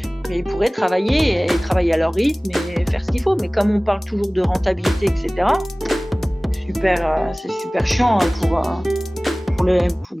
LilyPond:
<<
  \new Staff \with { instrumentName = "Nylon-string guitar" } { \time 4/4 \key fis \phrygian \tempo 4 = 143 e'8 fis'8 g'8. a'4~ a'16 fis'8 e'8 | r1 | r1 | e'8 fis'8 g'8. a'2~ a'16 |
e'8 fis'8 g'8. a'4~ a'16 fis'8 e'8 | e'8 fis'8 g'8. a'2~ a'16 | }
  \new Staff \with { instrumentName = "808-style bass" } { \clef bass \time 4/4 \key fis \phrygian fis,,4. r4 fis,,16 fis,8. cis,8 | d,2~ d,8 d,16 d,8 d,8 a,16 | d,2~ d,8 d,16 cis,8 a,16 d,8 | fis,,4~ fis,,16 e,,4~ e,,16 a,,16 fis,,8 cis,8. |
fis,,4. r4 fis,,16 fis,8. cis,8 | d,2~ d,8 d,16 d,8 d,8 a,16 | }
  \new DrumStaff \with { instrumentName = "Drums" } \drummode { \time 4/4 hh8 <hh ss>8 r8 hh8 hh8 bd16 <hh bd ss>16 r8 <hc hh bd sn>8 | <hh bd>8 hh8 hh32 hh32 hh32 hh32 hh16 hh16 <hc sn>8 bd16 <hh bd>16 r16 bd16 hh8 | hh8 <hh ss>8 r8 hh8 hh8 bd16 <hh bd ss>16 r8 <hc hh bd sn>8 | <hh bd>8 hh8 hh32 hh32 hh32 hh32 hh16 hh16 <hc sn>8 bd16 <hh bd>16 r16 bd16 hh8 |
hh8 <hh ss>8 r8 hh8 hh8 bd16 <hh bd ss>16 r8 <hc hh bd sn>8 | <hh bd>8 hh8 hh32 hh32 hh32 hh32 hh16 hh16 <hc sn>8 bd16 <hh bd>16 r16 bd16 hh8 | }
>>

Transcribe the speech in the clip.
Mais ils pourraient travailler et travailler à leur rythme et faire ce qu'il faut. Mais comme on parle toujours de rentabilité etc c'est super euh, c'est super chiant pour euh, pour les